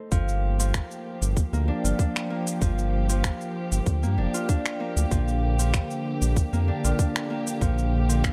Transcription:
Already playing: harp A3 D#4 A4 C5
0.11 analog synth bass G1, harp F3, string section F3 A#3 G4, kick, open hi-hat, cabasa
0.29 cabasa
0.59 harp F3, open hi-hat, cabasa
0.74 finger snap, kick, open hi-hat, cabasa
0.91 cabasa
1.22 analog synth bass G1, open hi-hat, cabasa
1.37 kick, open hi-hat, cabasa
1.53 analog synth bass D2, harp A#3, cabasa
1.68 harp D4
1.84 analog synth bass G1, harp F4, open hi-hat, cabasa
1.99 harp D4, kick, open hi-hat, cabasa
2.16 finger snap, cabasa
2.30 harp A#3
2.47 open hi-hat, cabasa
2.61 analog synth bass G1, harp F3, kick, open hi-hat, cabasa
2.79 cabasa
3.09 harp F3, open hi-hat, cabasa
3.24 finger snap, kick, open hi-hat, cabasa
3.41 cabasa
3.72 analog synth bass G1, open hi-hat, cabasa
3.86 analog synth bass D2, kick, open hi-hat, cabasa
4.03 analog synth bass G2, harp A#3, cabasa
4.17 analog synth bass F1, harp D4
4.34 harp F4, open hi-hat, cabasa
4.49 harp D4, kick, open hi-hat, cabasa
4.66 finger snap, cabasa
4.80 harp A#3
4.97 analog synth bass D2, open hi-hat, cabasa
5.11 analog synth bass A#1, string section D3, harp F3, kick, open hi-hat, cabasa
5.28 cabasa
5.59 harp F3, open hi-hat, cabasa
5.74 finger snap, kick, open hi-hat, cabasa
5.91 cabasa
6.22 analog synth bass A#1, open hi-hat, cabasa
6.36 kick, open hi-hat, cabasa
6.53 analog synth bass F2, harp A#3, cabasa
6.68 harp D4
6.84 analog synth bass A#1, harp F4, open hi-hat, cabasa
6.99 harp D4, kick, open hi-hat, cabasa
7.16 finger snap, cabasa
7.30 harp A#3
7.47 open hi-hat, cabasa
7.61 analog synth bass A#1, harp F3, kick, open hi-hat, cabasa
7.78 cabasa
8.09 harp F3, open hi-hat, cabasa
8.24 finger snap, kick, open hi-hat, cabasa

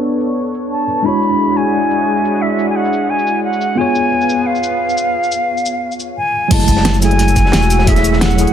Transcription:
Already playing: tine electric piano B3 D4 A4 C#5, analog synth pad B3 D4 A4 C#5
0.12 shaker
0.20 shaker
0.46 shaker
0.54 shaker
0.71 flute A5
0.80 shaker
0.88 shaker
1.02 tine electric piano G#3 D4 E4, analog synth pad G#3 D4 E4 F#4, flute B5
1.07 tine electric piano F#4 C#5
1.23 shaker
1.49 shaker
1.57 flute G#5, shaker
1.83 shaker
1.91 shaker
2.17 shaker
2.25 shaker
2.42 flute E5
2.59 shaker
2.69 flute G#5
2.76 flute F#5
2.85 shaker
2.93 shaker
3.10 flute G#5
3.19 shaker
3.27 shaker
3.44 flute F#5
3.53 shaker
3.61 shaker
3.75 tine electric piano B3 F4 G#4, analog synth pad B3 F4, flute G#5
3.81 tine electric piano C#5
3.95 shaker
4.21 shaker
4.29 shaker
4.46 flute F5
4.55 shaker
4.63 shaker
4.89 shaker
4.97 shaker
5.23 shaker
5.32 shaker
5.58 shaker
5.66 shaker
5.92 shaker
6.00 shaker
6.17 flute G#5
6.48 sub bass F#1, tine electric piano F#3 A3 E4, analog synth pad F#3 F#4 E5, flute A5, kick, closed hi-hat, crash
6.54 tine electric piano G#3
6.60 snare, closed hi-hat
6.68 kick, closed hi-hat, shaker
6.77 snare
6.85 snare, closed hi-hat
6.94 shaker
6.99 tine electric piano F#3 A3 E4, flute G#5, closed hi-hat, shaker
7.05 tine electric piano G#4
7.11 closed hi-hat
7.19 closed hi-hat
7.28 closed hi-hat, shaker
7.36 kick, closed hi-hat, shaker
7.46 snare
7.52 sub bass E1, snare, closed hi-hat
7.62 shaker
7.70 closed hi-hat, shaker
7.79 snare
7.85 tine electric piano F#3 A3 E4, flute E5, kick, closed hi-hat
7.90 tine electric piano G#4
7.96 snare, closed hi-hat, shaker
8.04 closed hi-hat, shaker
8.13 snare
8.21 flute F#5, snare, closed hi-hat
8.30 shaker
8.36 tine electric piano F#3 A3 E4, closed hi-hat, shaker
8.41 tine electric piano G#4
8.47 closed hi-hat

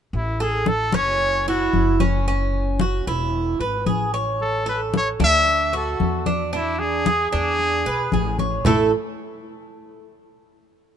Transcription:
0.13 upright bass A1, trumpet E4, high conga
0.40 trumpet G#4, cuban tres A4, high conga
0.66 trumpet A4, high conga
0.92 upright bass F#1, cuban tres C#4, trumpet C#5, high conga
1.19 high conga
1.46 cuban tres E4, trumpet F#4, high conga
1.73 upright bass F#1, high conga
2.00 cuban tres C#4, high conga
2.27 cuban tres C#4, high conga
2.54 high conga
2.79 cuban tres F#4, high conga
3.07 upright bass E1, cuban tres E4, high conga
3.34 high conga
3.60 upright bass G#1, cuban tres B4, high conga
3.86 upright bass A1, cuban tres G#4, high conga
4.14 cuban tres C#5
4.40 trumpet A4, high conga
4.66 cuban tres A4, trumpet B4, high conga
4.94 trumpet C#5, high conga
5.20 upright bass D2, cuban tres D4, high conga
5.24 trumpet E5
5.47 high conga
5.73 cuban tres F#4, trumpet A4, high conga
6.00 upright bass E2, high conga
6.26 cuban tres D4, high conga
6.53 cuban tres D4, trumpet E4, high conga
6.79 trumpet G#4, high conga
7.06 cuban tres G#4, high conga
7.31 upright bass E2, cuban tres D4, trumpet G#4, high conga
7.59 high conga
7.86 upright bass B1, cuban tres B4, high conga
8.12 upright bass A1, cuban tres G#4, high conga
8.39 cuban tres C#5, high conga
8.65 upright bass A1, cuban tres A3 E4 A4, trumpet A4, low conga

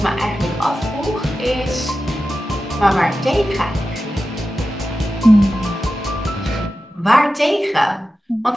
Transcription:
Already playing: upright piano D6
0.00 picked electric bass A1, overdriven electric guitar A2 E3 A3 C4 E4
0.20 picked electric bass A1, upright piano C6, closed hi-hat
0.40 picked electric bass A1, overdriven electric guitar A2 E3 A3 C4 E4, upright piano A5, kick, snare, closed hi-hat
0.62 overdriven electric guitar A2 E3 A3 C4 E4, upright piano G5, closed hi-hat
0.82 picked electric bass A2, overdriven electric guitar A2 E3 A3 C4 E4, upright piano E5 A5, kick, closed hi-hat
1.03 picked electric bass A1, closed hi-hat
1.24 picked electric bass A1, overdriven electric guitar A2 E3 A3 C4 E4, kick, snare, closed hi-hat
1.45 picked electric bass A1, overdriven electric guitar A2 E3 A3 C4 E4, closed hi-hat
1.57 picked electric bass A1
1.66 picked electric bass D2, overdriven electric guitar D3 A3 D4 F4, kick, closed hi-hat
1.87 upright piano C6, closed hi-hat
2.07 overdriven electric guitar D3 A3 D4 F4, kick, snare, closed hi-hat
2.19 picked electric bass D2
2.29 overdriven electric guitar D3 A3 D4 F4, upright piano D6, closed hi-hat
2.50 picked electric bass C2, overdriven electric guitar D3 A3 D4 F4, upright piano C6, kick, closed hi-hat
2.70 picked electric bass D2, upright piano D6, closed hi-hat
2.81 picked electric bass C2
2.91 overdriven electric guitar D3 A3 D4 F4, upright piano D6, kick, snare, closed hi-hat
3.03 picked electric bass C3
3.12 overdriven electric guitar D3 A3 D4 F4, closed hi-hat
3.33 picked electric bass A1, overdriven electric guitar A2 E3 A3 C4 E4, kick, closed hi-hat
3.54 picked electric bass A1, closed hi-hat
3.75 picked electric bass A1, overdriven electric guitar A2 E3 A3 C4 E4, kick, closed hi-hat
3.96 overdriven electric guitar A2 E3 A3 C4 E4, closed hi-hat
4.17 picked electric bass A2, overdriven electric guitar A2 E3 A3 C4 E4, kick, closed hi-hat
4.37 picked electric bass A1, closed hi-hat
4.58 picked electric bass A1, overdriven electric guitar A2 E3 A3 C4 E4, kick, closed hi-hat
4.80 picked electric bass A1, overdriven electric guitar A2 E3 A3 C4 E4, closed hi-hat
4.90 picked electric bass A1
5.00 picked electric bass A1, overdriven electric guitar A2 E3 A3 C4 E4, kick, closed hi-hat
5.21 upright piano C6, closed hi-hat
5.42 overdriven electric guitar A2 E3 A3 C4 E4, kick, closed hi-hat
5.52 picked electric bass A1
5.63 overdriven electric guitar A2 E3 A3 C4 E4, upright piano D6, closed hi-hat
5.83 picked electric bass G1, overdriven electric guitar A2 E3 A3 C4 E4, upright piano C6, kick, closed hi-hat
6.04 picked electric bass A1, upright piano D6, closed hi-hat
6.15 picked electric bass G1
6.25 overdriven electric guitar A2 E3 A3 C4 E4, upright piano E6, kick, closed hi-hat
6.36 picked electric bass G2
6.46 picked electric bass A1, overdriven electric guitar A2 E3 A3 C4 E4, kick, crash

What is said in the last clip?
me eigenlijk afvroeg is, maar waar tegen eigenlijk? Hmm. Waar tegen? Want